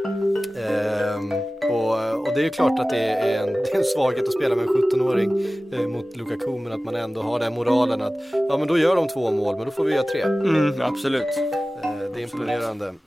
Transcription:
balafon
0.04 G3 G4
0.22 G4
0.36 A4
0.68 D4 B4
0.85 A4
0.99 B4
1.17 D4
1.31 B4 E5
1.62 D4 D5
1.81 B4
2.12 D4
2.26 D5
2.58 C4 C5 F#5
2.68 G5
2.76 F#5
2.83 E5
2.89 A4 D5
3.00 E5
3.08 F#5
3.16 E5
3.21 G4 D5
3.31 C5
3.40 B4
3.48 A4
3.55 B4
3.64 C5
3.72 G4 D5
3.79 C5
3.87 B4
3.95 A4
4.04 B4
4.11 A4
4.19 G4
4.27 F#4
4.36 E4
4.44 G4
4.51 F#4
4.59 E4
4.67 F#4 G4
4.75 G4
4.83 F#4
4.91 G4
4.99 F#4
5.07 E4
5.14 G3 G4
5.30 G4
5.45 A4
5.77 D4 B4
5.94 A4
6.26 D4
6.41 B4
6.73 D4
6.90 B4
7.22 D4
7.36 D5
7.68 C4 C5
7.86 C5
8.01 D5
8.33 G4 E5
8.50 D5
8.81 G4
8.95 E5
9.28 G4
9.45 E5
9.77 G4
9.91 C5 G5
10.08 B4
10.23 G3 G4 B4
10.41 G4
10.55 A4 C5
10.87 D4 B5
11.04 A4
11.20 D5
11.28 D5
11.36 D4 D5
11.52 B4 G5
11.83 D4 F#5
12.00 B4
12.33 D4
12.47 D5 F#5

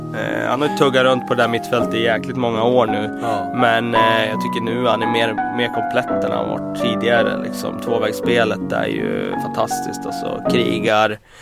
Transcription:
felt piano
Already playing: D#2 A#2 G4 D#5
0.28 D#3
0.65 G3 G#5
1.03 G5
1.42 F5
1.80 F#2 G#4 D#5
2.17 C#3
2.52 G#3 C#5
2.88 C#4 F#5
3.23 F5
3.59 F#5
3.95 B2 D5 B5
4.32 F#3
4.67 B3
5.02 D4 G#5
5.38 F#5
5.74 F5
6.08 G2 B4 E5
6.46 D3
6.80 G3 D5
7.16 B3 C#5
7.87 B4
8.23 F#2 C#4 A#4
8.61 C#3
8.98 A#3
9.33 C#3 G#5
9.71 F#5
10.08 F5
10.45 F#1 F#2 G#4 D#5
10.84 C#3

